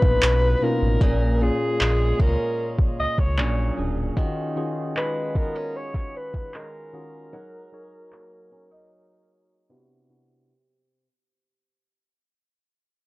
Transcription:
Already playing: B2 F#3 A#3 B3 C#4 D4 D#4 F4 B4
0.02 A#1, kick
0.22 B1, clap
0.62 B2 A#3 C#4 D#4 F4 A#4
0.82 A1
1.01 A#1 A#2 A#3 C#4 G#4, kick
1.41 A#2 A#3 C#4 F4 G#4
1.80 A#1 G#3, clap
2.20 C#2 C#4 A#4, kick
2.79 kick
2.99 C#2 D#5
3.18 C#2 C#5, kick
3.38 A#1 A#2 F#3 C#4 D4 G#4, clap
3.77 D1 A#2 F#3 C#4 D4 G#4
4.17 D#3 C#4 F4 F#4 G#4, kick
4.56 D#3 C#4 F4 F#4 G#4
4.96 G#3 B4, clap
5.35 B3 A#4, kick
5.55 C#4
5.76 C#5
5.94 kick
6.16 B4
6.34 kick
6.54 G#3 A#4, clap
6.93 D#3 C#4 F4 F#4 G#4
7.33 F#3 D#4 G#4 A#4
7.72 F#3 D#4 G#4 C#5
8.12 A#3, clap
8.51 C#4
8.71 D#4
9.69 C3 B3 D4 E4 F#4
10.09 C3 B3 D4 E4 F#4

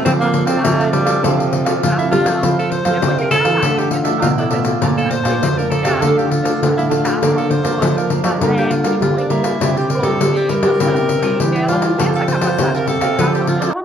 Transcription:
Already playing: C4 D4 A4
0.04 F3 C4 D4 A4 D5 F5, pandeiro
0.20 A#3 A4 D5 F5, pandeiro
0.34 C4 D4 A4, pandeiro
0.46 C4 A4 D5 F5, pandeiro
0.64 C3 F3 A3, pandeiro
0.79 C4 D4 A4 D5 F5, pandeiro
0.92 G3 D4 A4 D5 F5, pandeiro
1.05 C4 D4 A4 D5 F5, pandeiro
1.23 C3 F3 D4 A4 D5 F5, pandeiro
1.39 A4 D5 F5, pandeiro
1.52 C4 D4 A4, muted cavaquinho stroke, pandeiro
1.65 A4 D5 F5, pandeiro
1.83 C3 F3 F4, pandeiro
1.98 C4 D4 E4 A4 D5 F5, pandeiro
2.11 G3 D4 F4 A4 D5 F5, pandeiro
2.25 F3 C4 A4 D5 F5, pandeiro
2.43 F3 E4 A4 C5 F5, pandeiro
2.58 A4 C5 F5, pandeiro
2.71 C5, pandeiro
2.85 F3 C4 E4 A4 C5 F5, pandeiro
3.02 C3, pandeiro
3.18 A4 A#4 C5 F5, pandeiro
3.31 C4 E4 A4 C5 F5, pandeiro
3.44 E3 A4 C5 F5, pandeiro
3.62 D3 E3 A3 D4 A4 D5 E5, pandeiro
3.78 G4 A4 D5 E5, pandeiro
3.91 F4, muted cavaquinho stroke, pandeiro
4.04 E3 A3 D4 A4 D5 E5, pandeiro
4.22 A2 B2 F4, pandeiro
4.38 E4 A4 D5 E5, pandeiro
4.50 E3 A3 D4 F4 A4 D5 E5, pandeiro
4.64 A4 D5 E5, pandeiro
4.82 A#2 F3 A3 D4 A#4 D5 F5 A5, pandeiro
4.97 A4 D5 F5 A5, pandeiro
5.10 C5, pandeiro
5.24 A#2 F3 A3 D4 D5 F5 A5, pandeiro
5.42 F2 F3, pandeiro
5.57 F3 A3 D4 A#4 D5 F5 A5, pandeiro
5.70 A4 A#4 D5 F5 A5, pandeiro
5.83 C3 D5 F5 A5, pandeiro
6.01 D3 F3 A3 D4 A4 D5 F5, pandeiro
6.17 G4 A4 D5 F5, pandeiro
6.30 F4, muted cavaquinho stroke, pandeiro
6.44 F3 A3 D4 A4 D5 F5, pandeiro
6.62 A2 D3 F4, pandeiro
6.77 F3 A3 D4 E4 A4 D5 F5, pandeiro
6.89 D4 F4 A4 D5 F5, pandeiro
7.04 A4 D5 F5, pandeiro
7.21 D3 F3 A#3 D4 A#4 D5 F5, pandeiro
7.37 A4 A#4 D5 F5, pandeiro
7.51 C5, pandeiro
7.63 D3 F3 A#3 D4 A#4 D5 F5, pandeiro
7.81 D3 F3, pandeiro
7.97 A#4 D5 F5, pandeiro
8.10 F3 A#3 D4 A#4 D5 F5, pandeiro
8.24 F3 A#4 D5 F5, pandeiro
8.41 D3 G3 A#3 F4 G4 A#4 D5 F5, pandeiro
8.57 G4 A#4 D5 F5, pandeiro
8.70 F4, muted cavaquinho stroke, pandeiro
8.84 G3 A#3 F4 A#4 D5 F5, pandeiro
9.00 D3 G3 F4, pandeiro
9.17 D4 A#4 D5 F5, pandeiro
9.29 G3 A#3 E4 F4 G4 A#4 D5 F5, pandeiro
9.44 A#4 D5 F5, pandeiro
9.60 C3 G3 D4 E4 G4 C5 D5, pandeiro
9.77 G4 C5 D5, pandeiro
9.90 A#4, pandeiro
10.03 C3 G3 D4 E4 G4 A4 C5 D5, pandeiro
10.20 G3, pandeiro
10.36 G4 C5 D5, pandeiro
10.49 G3 D4 E4 G4 A#4 C5 D5, pandeiro
10.63 G3 G4 C5 D5, pandeiro
10.80 C3 G3 D4 E4 G4 C5 D5, pandeiro
10.96 G4 C5 D5, pandeiro
11.09 muted cavaquinho stroke, pandeiro
11.22 G3 D4 E4 G4 C5 D5, pandeiro
11.40 E3 G3 G4, pandeiro
11.55 E4 G4 C5 D5, pandeiro
11.68 G3 D4 E4 F4 G4 C5 D5, pandeiro
11.81 G4 C5 D5, pandeiro
11.98 F3 C4 G4 A4 F5 A5, pandeiro
12.14 G4 A4 F5 A5, pandeiro
12.28 C5, pandeiro
12.41 F3 C4 G4 A4 F5 A5, pandeiro
12.58 C3, pandeiro
12.75 G4 A#4 F5 A5, pandeiro
12.87 C4 G4 A4 F5 A5, pandeiro
13.01 C3 G4 F5 A5, pandeiro
13.18 F3 C4 D4 F4 A4 C5 D5, pandeiro
13.34 G4 A4 C5 D5, pandeiro
13.47 F4, muted cavaquinho stroke, pandeiro
13.60 C4 D4 A4 C5 D5, pandeiro

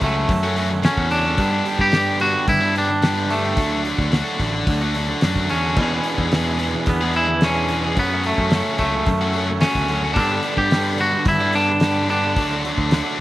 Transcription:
Already playing: F#2 C#3
0.01 C#2 F#3 A3 C#4, kick, open hi-hat
0.06 F#4
0.14 A3 C#4 F#4, muted distorted electric guitar stroke
0.29 F#2, kick, open hi-hat
0.43 F#3 A3 C#4 F#4
0.56 F#3 A3 C#4 F#4, open hi-hat
0.70 A3 C#4 F#4, muted distorted electric guitar stroke
0.83 F#2 C#3 F#3 A3 C#4 F#4, snare, open hi-hat
0.97 E2, kick
1.11 F#3 A3 C#4 D4 F#4, open hi-hat
1.25 F#3 A3 C#4 F#4
1.38 G2 D3 G3 B3 D4 G4, kick, open hi-hat
1.52 G3 B3 D4 G4
1.65 G3 B3 D4 G4, open hi-hat
1.79 G2 G4, kick
1.92 G2 D3 G3 B3 D4 G4, snare, open hi-hat
2.20 G3 B3 D4 F#4 G4, open hi-hat
2.34 B3 D4 G4, muted distorted electric guitar stroke
2.48 G2 E4, kick, open hi-hat
2.61 G3 B3 D4 G4
2.75 G3 B3 D4 G4, open hi-hat
2.89 D4 G4, muted distorted electric guitar stroke
2.93 B3
3.02 G2 D3 G3 B3 D4 G4, snare, open hi-hat
3.30 G3 A3 B3 D4 G4, open hi-hat
3.43 G3 B3 D4 G4
3.55 D2 D3 F#3 A3 D4 F#4, kick, open hi-hat
3.70 A3 D4 F#4
3.85 F#3 A3 D4 F#4, open hi-hat
3.98 D2, kick, snare
4.11 D3 F#3 A3 D4 F#4, snare, open hi-hat
4.39 A1 D3 F#3 A3 D4 F#4, kick, open hi-hat
4.53 A3 D4 F#4, muted distorted electric guitar stroke
4.67 D2, kick, open hi-hat
4.81 A3 D4 F#4
4.94 D3 F#3 A3 D4 F#4, open hi-hat
5.09 A3 D4 F#4, muted distorted electric guitar stroke
5.21 F#2 D3 F#3 A3 D4, snare, open hi-hat
5.25 F#4
5.36 kick
5.49 E2 D3 F#3 A3 C#4 D4 F#4, open hi-hat
5.63 A3 D4 F#4
5.76 E2 B2 E3 G#3 B3 D4 B4 E5 G#5 D6, kick, crash
5.80 G#4
5.91 E3 G#3 B3 D4 G#4
6.04 E3 B3 D4, open hi-hat
6.08 G#4
6.18 E2, kick
6.32 E2 B2 E3 G#3 B3 D4 G#4, snare, open hi-hat
6.59 E3 G#3 B3 D4 G#4, open hi-hat
6.73 B3 D4 G#4, muted distorted electric guitar stroke
6.86 E2 B3, kick, open hi-hat
7.01 E3 G#3 B3 D4 G#4
7.14 E3 G#3 B3 D4 E4 G#4, open hi-hat
7.28 B3 D4 G#4, muted distorted electric guitar stroke
7.41 E2 B2 E3 G#3 B3 C#4 D4, snare, open hi-hat
7.45 G#4
7.68 E3 G#3 B3 D4 G#4, open hi-hat
7.84 E3 G#3 B3 D4 G#4
7.96 F#2 C#3 F#3 A3 B3 C#4 F#4 A4 E5 F#5 C#6, kick, open hi-hat
8.12 F#3 A3 C#4 F#4
8.24 F#3 A3 C#4, open hi-hat
8.28 F#4
8.38 F#2, kick
8.51 F#2 C#3 F#3 A3 C#4, snare, open hi-hat
8.55 F#4
8.78 C#2 F#3 A3 C#4, kick, open hi-hat
8.83 F#4
8.94 A3 C#4 F#4, muted distorted electric guitar stroke
9.06 F#2, kick, open hi-hat
9.21 F#3 A3 C#4 F#4
9.34 F#3 A3 C#4, open hi-hat
9.38 F#4
9.48 A3 C#4 F#4, muted distorted electric guitar stroke
9.61 F#2 C#3 F#3 A3 C#4 F#4, snare, open hi-hat
9.75 D2, kick
9.88 F#3 A3 C#4 F#4, open hi-hat
10.04 F#3 A3 C#4 F#4
10.14 G2 D4 D5 G5 B5, kick, open hi-hat
10.18 D3 G3 B3 D4 G4
10.32 G3 B3 D4 G4
10.43 D3 G3 B3 D4, open hi-hat
10.57 G2 G4, kick
10.71 G2 D3 G3 B3 D4, snare, open hi-hat
10.75 G4
10.98 D3 G3 B3 D4 F#4, open hi-hat
11.03 G4
11.13 G3 B3 D4, muted distorted electric guitar stroke
11.25 G2 E4, kick, open hi-hat
11.40 G3 B3 D4 G4
11.53 D3 G3 B3 D4, open hi-hat
11.57 D4 G4
11.67 G3 B3 D4, muted distorted electric guitar stroke
11.80 G2 D3 G3, snare, open hi-hat
11.84 B3 D4 G4
12.09 D3 G3 B3 D4, open hi-hat
12.13 G4
12.24 G3 B3 D4 G4
12.36 D2 D3 F#3 A3 F#5 D6, kick, open hi-hat
12.41 D4 F#4
12.52 F#3 A3 D4 F#4
12.65 D3 F#3 A3 D4, open hi-hat
12.78 D2, kick
12.91 D3 F#3 A3, snare, open hi-hat
12.96 D4 F#4

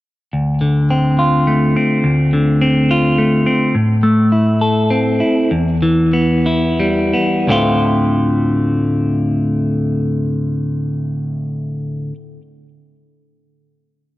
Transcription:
0.33 D2
0.61 D3
0.90 C4
1.19 F4
1.47 A3
1.76 C4
2.04 D2
2.33 D3
2.61 C4
2.91 F4
3.18 A3
3.46 C4
3.75 A2
4.03 A3
4.32 E4
4.61 A4
4.90 C4
5.20 E4
5.51 E2
5.82 E3
6.13 B3
6.46 E4
6.80 G3
7.13 B3
7.47 D2 A2 D3 A3 C4
7.51 F4

